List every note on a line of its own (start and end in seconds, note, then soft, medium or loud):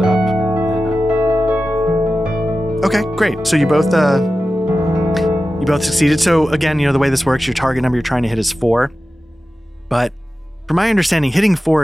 0.00 2.24 A2 medium
0.00 0.20 A3 soft
0.00 0.71 A4 medium
0.00 1.89 F#5 medium
0.21 2.05 A3 soft
0.39 1.08 C#4 soft
0.56 0.90 E4 medium
0.72 1.47 A4 soft
0.91 1.28 E4 medium
1.09 1.65 C#4 medium
1.09 2.30 E5 medium
1.29 2.31 E4 medium
1.48 4.10 A4 medium
1.48 2.30 C#5 medium
1.66 2.30 C#4 soft
1.86 2.30 E3 soft
2.06 2.46 A3 soft
2.25 5.28 A2 medium
2.25 5.28 D5 medium
2.48 3.36 A3 soft
2.69 3.11 D4 soft
2.92 5.28 F#4 soft
3.13 4.10 D4 soft
3.38 3.85 A3 soft
3.60 4.66 F#3 soft
3.60 4.50 B4 medium
3.86 4.38 A3 soft
4.11 5.28 D4 soft
4.11 5.21 A4 soft
4.39 4.94 A3 soft
4.67 8.57 A1 soft
4.67 5.28 F#3 soft
4.77 8.67 E2 soft
4.86 8.76 E3 soft
4.95 8.70 A3 soft
5.04 8.79 C#4 soft
5.14 8.88 E4 soft
5.23 8.97 A4 soft